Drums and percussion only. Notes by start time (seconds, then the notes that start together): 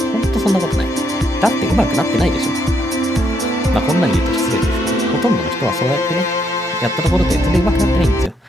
0.23 kick, shaker
0.48 shaker
0.60 shaker
0.72 kick, shaker
0.97 shaker
1.09 shaker
1.21 kick, shaker
1.46 shaker
1.70 kick, shaker
1.95 shaker
2.19 kick, shaker
2.43 shaker
2.55 shaker
2.67 kick, shaker
2.92 shaker
3.04 shaker
3.16 kick, shaker
3.40 shaker
3.65 kick, shaker
3.89 shaker
4.14 kick, shaker
4.38 shaker
4.50 shaker
4.62 kick, shaker
4.87 shaker
4.99 shaker
7.06 kick, shaker
7.31 shaker
7.55 kick, shaker
7.80 shaker
8.04 kick, shaker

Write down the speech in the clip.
ほんとそんなことない。だって上手くなってないでしょ。まあこんなん言うと失礼ですけど、ほとんどの人はそうやってね、やったところで全然上手くなってないんですよ。